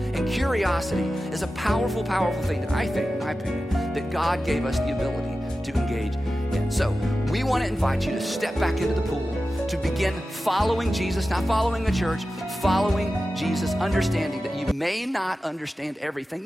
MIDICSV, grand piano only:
0, 0, Header, 1, 2, 480
1, 0, Start_track
1, 0, Tempo, 510204
1, 1572, Time_signature, 4, 2, 24, 8
1, 13843, End_track
2, 0, Start_track
2, 0, Title_t, "Grand piano"
2, 0, Program_c, 0, 0
2, 0, Control_c, 0, 64, 127
2, 0, Note_on_c, 0, 59, 37
2, 0, Note_on_c, 0, 66, 51
2, 162, Note_on_c, 0, 71, 59
2, 595, Note_off_c, 0, 71, 0
2, 641, Note_on_c, 0, 73, 73
2, 860, Note_off_c, 0, 73, 0
2, 860, Note_on_c, 0, 71, 62
2, 1538, Note_off_c, 0, 71, 0
2, 1539, Note_off_c, 0, 59, 0
2, 1542, Note_off_c, 0, 66, 0
2, 1570, Note_on_c, 0, 56, 45
2, 1577, Note_on_c, 0, 62, 35
2, 1584, Control_c, 0, 64, 0
2, 1586, Note_on_c, 0, 66, 48
2, 1603, Note_on_c, 0, 74, 65
2, 1747, Control_c, 0, 64, 127
2, 2077, Note_on_c, 0, 73, 61
2, 2269, Note_off_c, 0, 74, 0
2, 2511, Note_off_c, 0, 73, 0
2, 2518, Note_off_c, 0, 56, 0
2, 2520, Note_off_c, 0, 62, 0
2, 2525, Note_off_c, 0, 66, 0
2, 2532, Note_on_c, 0, 56, 40
2, 2534, Note_on_c, 0, 62, 37
2, 2539, Note_on_c, 0, 66, 46
2, 2563, Note_on_c, 0, 74, 66
2, 2748, Note_off_c, 0, 56, 0
2, 2748, Note_off_c, 0, 62, 0
2, 2751, Note_off_c, 0, 66, 0
2, 2780, Note_off_c, 0, 74, 0
2, 2789, Note_on_c, 0, 73, 73
2, 3462, Note_off_c, 0, 73, 0
2, 3490, Note_on_c, 0, 54, 38
2, 3497, Note_on_c, 0, 61, 39
2, 3503, Control_c, 0, 64, 0
2, 3524, Note_on_c, 0, 77, 78
2, 3676, Control_c, 0, 64, 127
2, 4003, Note_on_c, 0, 73, 60
2, 4174, Note_off_c, 0, 54, 0
2, 4178, Note_off_c, 0, 61, 0
2, 4189, Note_off_c, 0, 77, 0
2, 4434, Note_off_c, 0, 73, 0
2, 4473, Note_on_c, 0, 75, 76
2, 4691, Note_on_c, 0, 73, 64
2, 4694, Note_off_c, 0, 75, 0
2, 5372, Note_off_c, 0, 73, 0
2, 5421, Control_c, 0, 64, 0
2, 5431, Note_on_c, 0, 77, 63
2, 5592, Control_c, 0, 64, 127
2, 6102, Note_off_c, 0, 77, 0
2, 6123, Note_on_c, 0, 56, 41
2, 6125, Note_on_c, 0, 59, 35
2, 6131, Note_on_c, 0, 65, 48
2, 6445, Note_off_c, 0, 56, 0
2, 6446, Note_off_c, 0, 59, 0
2, 6449, Note_off_c, 0, 65, 0
2, 7340, Control_c, 0, 64, 0
2, 7359, Note_on_c, 0, 73, 56
2, 7501, Control_c, 0, 64, 127
2, 7577, Note_off_c, 0, 73, 0
2, 7578, Note_on_c, 0, 56, 40
2, 7578, Note_on_c, 0, 57, 37
2, 7588, Note_on_c, 0, 64, 43
2, 7590, Note_on_c, 0, 74, 75
2, 7812, Note_off_c, 0, 74, 0
2, 7843, Note_on_c, 0, 71, 54
2, 8054, Note_on_c, 0, 68, 61
2, 8059, Note_off_c, 0, 71, 0
2, 8257, Note_off_c, 0, 57, 0
2, 8258, Note_off_c, 0, 56, 0
2, 8263, Note_off_c, 0, 64, 0
2, 8281, Note_on_c, 0, 56, 39
2, 8281, Note_on_c, 0, 57, 34
2, 8284, Note_off_c, 0, 68, 0
2, 8289, Note_on_c, 0, 64, 43
2, 8311, Note_on_c, 0, 69, 64
2, 8500, Note_off_c, 0, 56, 0
2, 8500, Note_off_c, 0, 57, 0
2, 8505, Note_off_c, 0, 64, 0
2, 8533, Note_off_c, 0, 69, 0
2, 8534, Note_on_c, 0, 70, 54
2, 8764, Note_off_c, 0, 70, 0
2, 8804, Note_on_c, 0, 71, 57
2, 9019, Note_off_c, 0, 71, 0
2, 9019, Note_on_c, 0, 73, 68
2, 9244, Note_on_c, 0, 52, 42
2, 9247, Note_off_c, 0, 73, 0
2, 9255, Note_on_c, 0, 59, 36
2, 9258, Note_on_c, 0, 63, 43
2, 9259, Control_c, 0, 64, 0
2, 9283, Note_on_c, 0, 71, 58
2, 9418, Control_c, 0, 64, 127
2, 9930, Note_off_c, 0, 52, 0
2, 9936, Note_off_c, 0, 59, 0
2, 9937, Note_off_c, 0, 63, 0
2, 10188, Note_off_c, 0, 71, 0
2, 10208, Note_on_c, 0, 56, 47
2, 10212, Note_on_c, 0, 58, 39
2, 10217, Note_on_c, 0, 64, 52
2, 10222, Control_c, 0, 64, 0
2, 10409, Control_c, 0, 64, 127
2, 11131, Note_off_c, 0, 56, 0
2, 11132, Note_off_c, 0, 58, 0
2, 11135, Note_off_c, 0, 64, 0
2, 11182, Control_c, 0, 64, 0
2, 11344, Control_c, 0, 64, 127
2, 11675, Note_on_c, 0, 77, 69
2, 11884, Note_on_c, 0, 58, 43
2, 11888, Note_on_c, 0, 61, 37
2, 11893, Note_on_c, 0, 63, 44
2, 11895, Note_off_c, 0, 77, 0
2, 11903, Note_on_c, 0, 74, 59
2, 12129, Note_off_c, 0, 74, 0
2, 12151, Note_on_c, 0, 75, 64
2, 12370, Note_on_c, 0, 78, 67
2, 12373, Note_off_c, 0, 75, 0
2, 12570, Note_off_c, 0, 58, 0
2, 12572, Note_off_c, 0, 61, 0
2, 12575, Note_off_c, 0, 63, 0
2, 12602, Note_off_c, 0, 78, 0
2, 12636, Note_on_c, 0, 77, 54
2, 12853, Note_on_c, 0, 75, 64
2, 12856, Note_off_c, 0, 77, 0
2, 13084, Note_off_c, 0, 75, 0
2, 13092, Note_on_c, 0, 55, 38
2, 13096, Note_on_c, 0, 59, 40
2, 13097, Note_on_c, 0, 61, 38
2, 13099, Control_c, 0, 64, 0
2, 13102, Note_on_c, 0, 66, 45
2, 13121, Note_on_c, 0, 76, 70
2, 13253, Control_c, 0, 64, 127
2, 13326, Note_on_c, 0, 74, 74
2, 13338, Note_off_c, 0, 76, 0
2, 13560, Note_off_c, 0, 74, 0
2, 13592, Note_on_c, 0, 73, 53
2, 13774, Note_off_c, 0, 55, 0
2, 13777, Note_off_c, 0, 59, 0
2, 13777, Note_off_c, 0, 61, 0
2, 13780, Note_off_c, 0, 66, 0
2, 13813, Note_off_c, 0, 73, 0
2, 13813, Note_on_c, 0, 71, 60
2, 13843, Note_off_c, 0, 71, 0
2, 13843, End_track
0, 0, End_of_file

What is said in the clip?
And curiosity is a powerful, powerful thing that I think, my opinion, that God gave us the ability to engage in. So we want to invite you to step back into the pool, to begin following Jesus, not following a church, following Jesus, understanding that you may not understand everything.